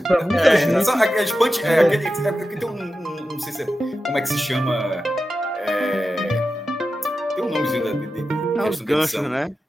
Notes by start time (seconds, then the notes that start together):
0.05 F5
0.30 G2 D5
0.55 D5
0.68 A#3
0.80 G4
0.93 G5
1.05 C5 D6
1.18 G6
1.30 A#4 D6
1.43 G5
1.55 G4
1.68 A#3
1.80 G3 G4
1.93 D3
2.05 G#4
2.18 D3
2.30 F3
2.68 G#4
2.80 F5
2.93 G#5
3.05 C6
3.18 G#6
3.30 C6
3.43 G#5
3.55 F5
3.68 G#4
3.80 C4
3.93 G#3
4.05 F5
4.18 G#3
4.30 D3 D5
4.55 D5
4.68 D#4
4.80 D5
4.93 G5
5.05 C5 C6
5.18 D#5 D#6
5.30 F5 C6
5.43 G5
5.55 D5
5.67 D#4 D#5
5.80 C4
5.93 G3
6.17 G3 D#5
6.30 A#2 D5
6.68 C4 D5
6.80 F4 C5
6.93 A#4
7.05 D5
7.18 A#5
7.30 D5
7.43 A#4
7.55 F4 C5
7.68 C4
7.80 A#3
7.93 D3
8.18 D3
8.30 D#3 A#4
8.43 F3
8.55 A#3
8.68 F4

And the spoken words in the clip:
para muita é, gente. Aquele, punch, é, é. Aquele, é, tem um, um, não sei se é, como é que se chama. É, tem um nomezinho da, de, de, de é né?